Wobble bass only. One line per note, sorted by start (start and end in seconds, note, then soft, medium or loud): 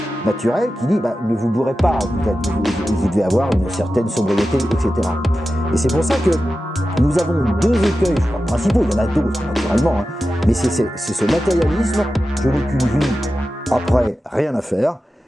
1.79 3.07 D#2 loud
3.30 3.93 F#2 loud
4.38 5.23 D#2 loud
5.25 6.52 D#2 loud
6.76 7.39 F#2 medium
7.40 8.03 D#2 loud
8.05 8.47 A#1 medium
8.48 8.68 D#2 loud
8.70 9.98 C#2 loud
10.21 10.84 F2 loud
11.29 12.14 C#2 loud
12.15 13.43 C#2 loud
13.66 14.07 F2 loud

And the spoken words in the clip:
naturel qui dit bah, ne vous bourrez pas, vous, devez avoir une certaine sobriété, etc. Et c'est pour ça que nous avons deux écueils, je crois, principaux, il y en a d'autres naturellement, hein. mais c'est ce matérialisme, je n'ai qu'une vie, après rien à faire,